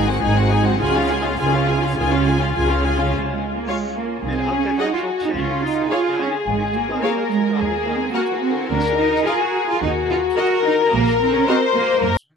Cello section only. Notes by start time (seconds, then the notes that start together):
Already playing: G#2
0.22 G#2
0.80 C#3
1.40 C#3
1.98 C#3
2.56 C#3
3.28 G#3
3.57 A#3
3.70 G#3
3.98 A#3
4.25 C4
4.53 C#4
4.81 D#4
4.94 F4
5.23 D#4
5.36 C#4
5.64 D#4
5.92 F4
6.20 C#4
6.47 G#3
6.75 A#3
6.89 C4
7.03 A#3
7.31 G#3
7.73 A#3
8.01 C4
8.15 A#3
8.42 C4
8.71 D4
8.99 D#4
9.26 F4
9.41 F#4
9.69 F4
9.82 D#4
10.10 F4
10.38 F#4
10.66 D#4
10.93 A#3
11.21 C4
11.34 C#4
11.48 C4
11.76 A#3